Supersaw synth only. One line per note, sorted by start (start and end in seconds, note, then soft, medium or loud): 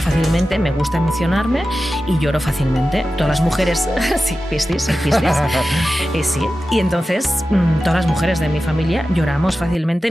0.00 0.49 C#3 medium
0.00 0.49 B3 medium
0.00 0.49 E4 medium
0.51 2.46 A3 medium
0.51 2.46 B3 medium
0.51 2.46 D4 medium
2.48 4.70 F#3 medium
2.48 4.70 E4 medium
2.48 4.70 A4 medium
4.72 7.22 D3 medium
4.72 7.22 A3 medium
4.72 7.22 F#4 medium
7.25 9.47 C#3 medium
7.25 9.75 B3 medium
7.25 9.47 E4 medium
9.49 9.75 A3 medium
9.49 9.75 D4 medium